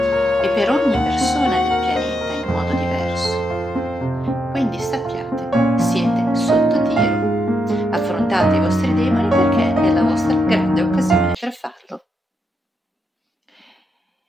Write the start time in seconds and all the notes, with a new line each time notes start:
Already playing: C#2 A#3 F4 C#5
0.12 A#4
0.40 F4
0.68 A#4
0.94 D#2 F#5
1.21 C4
1.46 F#4
1.71 A#4
1.95 C5 D#5
2.21 A#4
2.48 F2 C5
2.73 C4
2.99 F4
3.25 A4
3.50 F4
3.75 C4
4.01 C3
4.28 C4
4.55 F4
4.79 A4
5.05 F4
5.32 C4
5.53 A#2 C#4 C#5
5.79 F3
6.05 A#3
6.27 C#4
6.48 D#4 F4 D#5
6.76 C#4
6.96 G#2 F4 F5
7.22 G#3
7.48 A#3
7.70 G#3
7.96 D4
8.19 A#3
8.40 F#2 D#4 D#5
8.66 F#3
8.88 D#3
9.11 A#3
9.31 D#3 C#4 C#5
9.56 A#3
9.76 D#3 D#4 D#5
10.01 A#3
10.24 D#3
10.47 F#3
10.69 D#3
10.90 F#3
11.10 F2 F4 F5